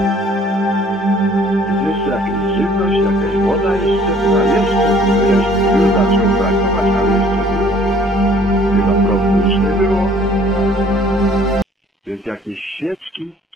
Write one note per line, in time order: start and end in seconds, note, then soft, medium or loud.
0.00 0.21 G3 medium
0.00 0.21 G4 medium
0.00 2.78 G5 medium
0.00 11.62 A5 medium
0.08 11.62 G1 medium
0.08 11.62 G3 medium
0.34 11.62 G4 medium
2.23 8.86 A#4 medium
2.70 9.70 F5 medium
8.52 11.62 C5 medium
9.38 11.62 E5 medium